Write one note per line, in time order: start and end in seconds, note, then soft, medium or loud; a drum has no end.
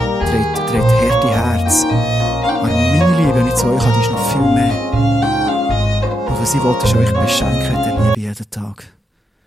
0.00 0.24 G3 medium
0.00 0.51 G3 medium
0.00 0.16 A#3 medium
0.00 0.17 D#4 medium
0.00 0.16 G4 medium
0.00 0.22 A#4 medium
0.20 0.55 D#2 medium
0.20 0.55 D#3 medium
0.20 0.55 G#4 medium
0.20 darbuka tek medium
0.53 0.79 D#3 medium
0.53 0.82 G3 medium
0.53 0.73 A#3 medium
0.53 0.73 D#4 medium
0.53 0.76 G4 medium
0.53 0.73 G4 medium
0.53 darbuka tek medium
0.66 darbuka tek soft
0.77 1.11 A#1 loud
0.77 1.11 C5 loud
0.77 darbuka dum loud
0.81 1.16 F3 medium
1.09 1.64 F3 medium
1.09 1.30 A#3 medium
1.09 1.30 C#4 medium
1.09 1.31 F4 medium
1.09 1.33 C#5 loud
1.09 darbuka tek medium
1.14 1.37 A#3 medium
1.32 1.69 F2 medium
1.32 1.67 D#5 medium
1.32 darbuka tek medium
1.37 1.71 A#3 loud
1.65 2.18 F3 medium
1.65 1.86 A#3 medium
1.65 1.86 C#4 medium
1.65 1.86 F4 medium
1.65 1.91 G5 medium
1.65 darbuka tek medium
1.70 1.96 D#4 medium
1.90 2.37 A#1 medium
1.90 2.43 D#5 loud
1.90 darbuka dum medium
1.94 2.45 A#3 medium
2.07 darbuka tek soft
2.19 2.41 F3 medium
2.19 2.39 A#3 medium
2.19 2.39 C#4 medium
2.19 2.39 F4 medium
2.19 darbuka tek medium
2.43 2.97 F3 medium
2.43 2.63 A#3 medium
2.43 2.63 C#4 medium
2.43 2.51 C#4 medium
2.43 2.63 F4 medium
2.43 2.50 F5 medium
2.43 darbuka tek medium
2.48 2.59 D#4 medium
2.48 2.57 G5 medium
2.55 2.68 C#4 medium
2.55 2.66 F5 medium
2.55 darbuka tek soft
2.66 3.01 F2 medium
2.66 3.01 A#3 medium
2.66 3.02 D#5 loud
2.66 darbuka tek medium
2.98 3.54 F3 medium
2.98 3.19 A#3 medium
2.98 3.25 A#3 medium
2.98 3.19 C#4 medium
2.98 3.20 F4 medium
2.98 3.24 C#5 loud
2.98 darbuka tek medium
3.24 3.58 A#1 medium
3.24 3.61 F3 medium
3.24 3.60 C5 loud
3.24 darbuka tek medium
3.41 darbuka tek soft
3.55 3.86 F3 medium
3.55 3.76 A#3 medium
3.55 3.76 C#4 medium
3.55 3.76 F4 medium
3.55 3.82 A#4 medium
3.55 darbuka tek medium
3.59 3.81 G3 medium
3.81 4.15 C#2 medium
3.81 4.11 F3 medium
3.81 4.11 A#4 loud
3.81 darbuka dum medium
4.13 4.67 F3 medium
4.13 4.36 G3 medium
4.13 4.67 G#3 medium
4.13 4.33 C#4 medium
4.13 4.34 F4 medium
4.13 4.37 A#4 medium
4.13 darbuka tek medium
4.37 4.71 G#1 medium
4.37 4.72 C#4 medium
4.37 4.72 F5 medium
4.37 darbuka tek medium
4.68 5.20 F3 medium
4.68 5.20 G#3 medium
4.68 4.93 C4 medium
4.68 4.89 C#4 medium
4.68 4.90 F4 medium
4.68 4.93 D#5 medium
4.68 darbuka tek medium
4.93 5.39 C#2 medium
4.93 5.25 C#4 medium
4.93 5.24 F5 loud
4.93 darbuka dum medium
5.09 darbuka tek soft
5.21 5.43 F3 medium
5.21 5.44 G#3 medium
5.21 5.42 C#4 medium
5.21 5.49 D#4 medium
5.21 5.42 F4 medium
5.21 5.50 G5 loud
5.21 darbuka tek medium
5.45 5.99 F3 medium
5.45 6.00 G#3 medium
5.45 5.66 C#4 medium
5.45 5.72 C#4 medium
5.45 5.66 F4 medium
5.45 5.72 F5 medium
5.45 darbuka tek medium
5.57 darbuka tek soft
5.69 6.04 G#1 medium
5.69 6.03 G#3 medium
5.69 6.04 D#5 loud
5.69 darbuka tek medium
5.87 darbuka tek soft
6.00 6.57 F3 medium
6.00 6.57 G#3 medium
6.00 6.09 G#3 medium
6.00 6.22 C#4 medium
6.00 6.22 F4 medium
6.00 6.08 C5 medium
6.00 darbuka tek medium
6.08 6.15 G#3 medium
6.08 6.15 C5 medium
6.16 6.30 G#3 medium
6.16 6.28 C5 medium
6.27 6.62 C#2 medium
6.27 6.86 F3 medium
6.27 6.85 A#4 loud
6.27 darbuka tek medium
6.43 darbuka tek soft
6.58 6.89 F3 medium
6.58 6.89 G#3 medium
6.58 6.79 C#4 medium
6.58 6.80 F4 medium
6.84 7.18 F2 loud
6.84 7.18 G#3 medium
6.84 7.16 C5 loud
6.84 darbuka dum loud
7.01 darbuka tek soft
7.15 7.70 F3 medium
7.15 7.70 G#3 medium
7.15 7.44 A#3 medium
7.15 7.37 C4 medium
7.15 7.37 F4 medium
7.15 7.41 C#5 medium
7.15 darbuka tek medium
7.40 7.74 C2 medium
7.40 7.72 C4 medium
7.40 7.72 D#5 medium
7.40 darbuka tek medium
7.57 darbuka tek soft
7.71 8.15 F3 medium
7.71 8.15 G#3 medium
7.71 7.93 C4 medium
7.71 7.96 C#4 medium
7.71 7.93 F4 medium
7.71 7.96 F5 medium
7.71 darbuka tek medium
7.86 darbuka tek soft
7.96 8.15 F2 medium
7.96 8.15 G#3 medium
7.96 8.15 C#5 loud
7.96 darbuka dum medium